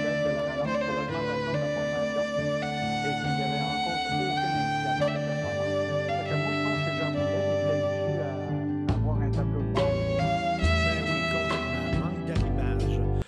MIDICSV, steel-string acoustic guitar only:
0, 0, Header, 1, 2, 480
1, 0, Start_track
1, 0, Tempo, 867052
1, 1081, Time_signature, 4, 2, 24, 8
1, 7319, End_track
2, 0, Start_track
2, 0, Title_t, "Steel-string acoustic guitar"
2, 0, Program_c, 0, 25
2, 0, Note_on_c, 0, 38, 48
2, 0, Note_on_c, 0, 50, 51
2, 0, Note_on_c, 0, 60, 47
2, 0, Note_on_c, 0, 65, 45
2, 9, Note_on_c, 0, 57, 50
2, 122, Note_off_c, 0, 38, 0
2, 123, Note_off_c, 0, 65, 0
2, 124, Note_on_c, 0, 38, 53
2, 129, Note_on_c, 0, 65, 48
2, 241, Note_off_c, 0, 60, 0
2, 244, Note_on_c, 0, 60, 44
2, 354, Note_off_c, 0, 50, 0
2, 356, Note_off_c, 0, 57, 0
2, 360, Note_on_c, 0, 50, 50
2, 363, Note_on_c, 0, 57, 46
2, 479, Note_off_c, 0, 65, 0
2, 485, Note_on_c, 0, 65, 57
2, 598, Note_on_c, 0, 45, 43
2, 836, Note_off_c, 0, 50, 0
2, 839, Note_off_c, 0, 45, 0
2, 843, Note_on_c, 0, 50, 47
2, 846, Note_off_c, 0, 60, 0
2, 849, Note_on_c, 0, 60, 44
2, 961, Note_off_c, 0, 57, 0
2, 971, Note_on_c, 0, 57, 49
2, 1054, Note_off_c, 0, 65, 0
2, 1057, Note_off_c, 0, 57, 0
2, 1077, Note_off_c, 0, 38, 0
2, 1082, Note_off_c, 0, 60, 0
2, 1084, Note_on_c, 0, 38, 54
2, 1085, Note_on_c, 0, 60, 51
2, 1200, Note_off_c, 0, 60, 0
2, 1202, Note_on_c, 0, 60, 47
2, 1313, Note_off_c, 0, 50, 0
2, 1319, Note_on_c, 0, 50, 50
2, 1319, Note_on_c, 0, 57, 45
2, 1442, Note_off_c, 0, 60, 0
2, 1444, Note_on_c, 0, 60, 49
2, 1559, Note_on_c, 0, 45, 53
2, 1783, Note_off_c, 0, 50, 0
2, 1790, Note_on_c, 0, 50, 52
2, 1794, Note_off_c, 0, 60, 0
2, 1797, Note_on_c, 0, 60, 54
2, 1799, Note_off_c, 0, 45, 0
2, 1907, Note_off_c, 0, 57, 0
2, 1914, Note_on_c, 0, 57, 48
2, 2020, Note_off_c, 0, 38, 0
2, 2026, Note_on_c, 0, 38, 54
2, 2027, Note_off_c, 0, 60, 0
2, 2030, Note_on_c, 0, 60, 47
2, 2146, Note_off_c, 0, 60, 0
2, 2152, Note_on_c, 0, 60, 52
2, 2270, Note_off_c, 0, 50, 0
2, 2270, Note_off_c, 0, 57, 0
2, 2277, Note_on_c, 0, 50, 52
2, 2278, Note_on_c, 0, 57, 43
2, 2390, Note_off_c, 0, 60, 0
2, 2396, Note_on_c, 0, 60, 57
2, 2512, Note_on_c, 0, 45, 46
2, 2747, Note_off_c, 0, 50, 0
2, 2753, Note_off_c, 0, 60, 0
2, 2753, Note_on_c, 0, 50, 49
2, 2755, Note_off_c, 0, 45, 0
2, 2759, Note_on_c, 0, 60, 47
2, 2872, Note_off_c, 0, 57, 0
2, 2878, Note_on_c, 0, 57, 47
2, 2970, Note_off_c, 0, 57, 0
2, 2970, Note_off_c, 0, 60, 0
2, 2992, Note_off_c, 0, 38, 0
2, 3000, Note_on_c, 0, 43, 53
2, 3007, Note_on_c, 0, 67, 51
2, 3129, Note_on_c, 0, 62, 43
2, 3236, Note_off_c, 0, 50, 0
2, 3251, Note_on_c, 0, 50, 47
2, 3254, Note_on_c, 0, 60, 42
2, 3363, Note_off_c, 0, 67, 0
2, 3371, Note_on_c, 0, 67, 43
2, 3476, Note_off_c, 0, 50, 0
2, 3483, Note_on_c, 0, 50, 49
2, 3723, Note_off_c, 0, 50, 0
2, 3724, Note_off_c, 0, 62, 0
2, 3730, Note_on_c, 0, 50, 51
2, 3736, Note_on_c, 0, 62, 46
2, 3847, Note_off_c, 0, 60, 0
2, 3858, Note_on_c, 0, 60, 44
2, 3958, Note_off_c, 0, 43, 0
2, 3965, Note_on_c, 0, 43, 55
2, 3966, Note_off_c, 0, 67, 0
2, 3973, Note_on_c, 0, 67, 48
2, 4088, Note_off_c, 0, 62, 0
2, 4100, Note_on_c, 0, 62, 42
2, 4206, Note_off_c, 0, 50, 0
2, 4210, Note_off_c, 0, 60, 0
2, 4212, Note_on_c, 0, 50, 51
2, 4215, Note_on_c, 0, 60, 41
2, 4328, Note_off_c, 0, 67, 0
2, 4334, Note_on_c, 0, 67, 55
2, 4451, Note_off_c, 0, 50, 0
2, 4457, Note_on_c, 0, 50, 46
2, 4686, Note_off_c, 0, 50, 0
2, 4692, Note_off_c, 0, 62, 0
2, 4693, Note_on_c, 0, 50, 45
2, 4698, Note_on_c, 0, 62, 45
2, 4803, Note_off_c, 0, 60, 0
2, 4810, Note_on_c, 0, 60, 46
2, 4897, Note_off_c, 0, 43, 0
2, 4898, Note_off_c, 0, 60, 0
2, 4901, Note_off_c, 0, 67, 0
2, 4902, Note_off_c, 0, 62, 0
2, 4929, Note_off_c, 0, 50, 0
2, 4931, Note_on_c, 0, 45, 59
2, 5064, Note_on_c, 0, 55, 44
2, 5177, Note_on_c, 0, 52, 49
2, 5178, Note_on_c, 0, 61, 49
2, 5308, Note_off_c, 0, 55, 0
2, 5311, Note_on_c, 0, 55, 46
2, 5408, Note_off_c, 0, 45, 0
2, 5408, Note_on_c, 0, 40, 46
2, 5412, Note_on_c, 0, 67, 51
2, 5531, Note_off_c, 0, 61, 0
2, 5543, Note_on_c, 0, 61, 47
2, 5650, Note_off_c, 0, 52, 0
2, 5654, Note_off_c, 0, 55, 0
2, 5656, Note_on_c, 0, 52, 55
2, 5657, Note_on_c, 0, 55, 49
2, 5774, Note_off_c, 0, 61, 0
2, 5782, Note_on_c, 0, 61, 51
2, 5886, Note_off_c, 0, 40, 0
2, 5890, Note_on_c, 0, 45, 56
2, 6022, Note_off_c, 0, 55, 0
2, 6024, Note_on_c, 0, 55, 49
2, 6131, Note_off_c, 0, 52, 0
2, 6133, Note_off_c, 0, 61, 0
2, 6139, Note_on_c, 0, 52, 54
2, 6143, Note_on_c, 0, 61, 50
2, 6257, Note_off_c, 0, 55, 0
2, 6259, Note_on_c, 0, 55, 51
2, 6367, Note_off_c, 0, 45, 0
2, 6373, Note_off_c, 0, 67, 0
2, 6374, Note_on_c, 0, 40, 47
2, 6375, Note_on_c, 0, 67, 52
2, 6489, Note_off_c, 0, 61, 0
2, 6496, Note_on_c, 0, 61, 49
2, 6605, Note_off_c, 0, 52, 0
2, 6612, Note_on_c, 0, 52, 49
2, 6614, Note_off_c, 0, 55, 0
2, 6616, Note_on_c, 0, 55, 48
2, 6729, Note_off_c, 0, 61, 0
2, 6735, Note_on_c, 0, 61, 48
2, 6819, Note_off_c, 0, 52, 0
2, 6820, Note_off_c, 0, 40, 0
2, 6820, Note_off_c, 0, 61, 0
2, 6851, Note_on_c, 0, 43, 63
2, 6859, Note_on_c, 0, 50, 53
2, 6861, Note_off_c, 0, 55, 0
2, 6863, Note_on_c, 0, 59, 45
2, 6864, Note_on_c, 0, 65, 46
2, 6865, Note_off_c, 0, 67, 0
2, 6868, Note_on_c, 0, 67, 57
2, 6973, Note_off_c, 0, 59, 0
2, 6983, Note_on_c, 0, 59, 51
2, 7090, Note_off_c, 0, 50, 0
2, 7093, Note_off_c, 0, 65, 0
2, 7096, Note_on_c, 0, 50, 55
2, 7101, Note_on_c, 0, 65, 49
2, 7212, Note_off_c, 0, 59, 0
2, 7219, Note_on_c, 0, 59, 49
2, 7319, Note_off_c, 0, 43, 0
2, 7319, Note_off_c, 0, 50, 0
2, 7319, Note_off_c, 0, 59, 0
2, 7319, Note_off_c, 0, 65, 0
2, 7319, Note_off_c, 0, 67, 0
2, 7319, End_track
0, 0, End_of_file